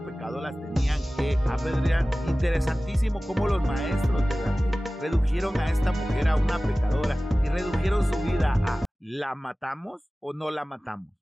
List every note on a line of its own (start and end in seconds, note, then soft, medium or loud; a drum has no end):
0.00 0.74 F2 medium
0.00 0.74 D#3 medium
0.00 0.45 F3 medium
0.00 0.45 D#4 medium
0.00 0.49 G#4 medium
0.00 0.74 G#4 medium
0.00 0.46 F5 medium
0.00 0.74 F5 medium
0.76 1.13 C2 loud
0.76 2.92 C3 medium
0.76 2.92 C4 medium
0.76 2.92 A#4 medium
0.76 2.92 D#5 medium
0.76 kick loud
0.76 crash loud
0.76 shaker medium
0.91 shaker medium
1.04 open hi-hat medium
1.04 shaker medium
1.18 1.42 C2 loud
1.18 cross-stick medium
1.18 shaker medium
1.31 kick medium
1.31 shaker medium
1.46 1.70 A#1 medium
1.46 shaker medium
1.58 open hi-hat medium
1.58 shaker medium
1.73 1.84 C2 medium
1.73 shaker medium
1.85 1.99 C2 loud
1.85 kick loud
1.85 shaker medium
2.00 2.24 A#1 medium
2.00 shaker medium
2.12 cross-stick loud
2.12 open hi-hat medium
2.12 shaker loud
2.28 2.38 C2 loud
2.28 shaker medium
2.39 kick medium
2.39 shaker medium
2.55 2.66 C2 loud
2.55 shaker medium
2.67 2.96 A#1 medium
2.67 cross-stick medium
2.67 open hi-hat medium
2.67 shaker medium
2.82 shaker medium
2.94 3.31 G1 loud
2.94 5.10 G3 medium
2.94 5.10 D4 medium
2.94 5.11 A#4 medium
2.94 5.11 F5 medium
2.94 kick loud
2.94 shaker medium
3.09 shaker medium
3.22 open hi-hat medium
3.22 shaker medium
3.37 3.61 G1 loud
3.37 cross-stick medium
3.37 shaker medium
3.49 kick loud
3.49 shaker medium
3.64 3.88 A#1 medium
3.64 shaker medium
3.76 open hi-hat medium
3.76 shaker medium
3.91 4.02 G1 medium
3.91 shaker medium
4.04 4.17 A#1 loud
4.04 kick loud
4.04 shaker medium
4.18 4.42 G1 loud
4.18 shaker medium
4.31 cross-stick loud
4.31 open hi-hat medium
4.31 shaker loud
4.46 4.57 G1 medium
4.46 shaker medium
4.57 kick medium
4.57 shaker medium
4.73 cross-stick loud
4.73 shaker medium
4.86 cross-stick medium
4.86 open hi-hat medium
4.86 shaker medium
5.00 shaker medium
5.13 5.50 G#1 loud
5.13 7.02 G#3 medium
5.13 8.85 D#4 medium
5.13 7.02 B4 medium
5.13 7.02 F#5 medium
5.13 kick loud
5.13 shaker medium
5.27 shaker medium
5.40 open hi-hat medium
5.40 shaker medium
5.55 5.79 G#1 loud
5.55 cross-stick medium
5.55 shaker medium
5.67 kick medium
5.67 shaker medium
5.82 6.06 G1 medium
5.82 shaker medium
5.95 open hi-hat medium
5.95 shaker medium
6.09 6.20 G#1 medium
6.09 shaker medium
6.22 6.35 G#1 loud
6.22 kick loud
6.22 shaker medium
6.36 6.61 G1 loud
6.36 shaker medium
6.49 cross-stick loud
6.49 open hi-hat medium
6.49 shaker loud
6.64 6.75 G#1 medium
6.64 shaker medium
6.76 kick medium
6.76 shaker medium
6.91 7.02 G#1 medium
6.91 shaker medium
7.04 7.27 F1 loud
7.04 8.85 F3 medium
7.04 8.85 G#4 medium
7.04 8.85 F5 medium
7.04 cross-stick loud
7.04 open hi-hat medium
7.04 shaker medium
7.18 shaker medium
7.31 7.68 F1 loud
7.31 kick loud
7.31 shaker medium
7.46 shaker medium
7.58 open hi-hat medium
7.58 shaker medium
7.73 7.97 F1 loud
7.73 cross-stick medium
7.73 shaker medium
7.85 kick medium
7.85 shaker medium
8.00 8.24 G1 medium
8.00 shaker medium
8.13 cross-stick medium
8.13 open hi-hat medium
8.13 shaker medium
8.28 8.38 F1 medium
8.28 shaker medium
8.40 8.53 G1 loud
8.40 kick loud
8.40 shaker medium
8.55 8.79 F1 medium
8.55 mid tom loud
8.55 shaker medium
8.67 cross-stick loud
8.67 open hi-hat medium
8.67 shaker loud
8.82 8.85 F1 medium